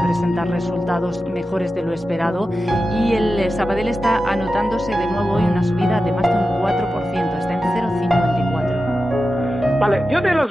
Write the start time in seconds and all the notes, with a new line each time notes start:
Already playing: A#1 A#5
0.19 A#2
0.42 F#3
0.66 C#4
0.87 A#4
1.10 C#4
1.33 A#4
1.57 C#4
1.78 A#4
2.01 C#4
2.25 F#3
2.48 A#2
2.68 G#1 G#5
2.93 G#2
3.15 F3
3.37 C#4
3.60 B4
3.82 C#4
4.03 B4 B5
4.28 C#4
4.47 B4 A#5
4.73 C#4
4.92 F3 G#5
5.16 G#2
5.34 A#1
5.61 A#2
5.81 F#3 F#5
6.04 C#4
6.24 A#4 F5
6.48 C#4
6.68 A#4 F#5
6.95 C#4
7.16 A#4 G#5
7.41 C#4
7.62 F#3 A#5
7.88 A#2
8.11 B1 F5
8.37 F#2
8.61 F#3 D#5
8.87 B3
9.11 G#4 C#5
9.38 B3
9.62 C#2 D#5
9.91 G#2
10.18 F3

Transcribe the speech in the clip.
presentar resultados mejores de lo esperado. Y el eh, Sabadell está anotándose de nuevo hoy una subida de más de un 4%, está en 0,54. Vale, yo de los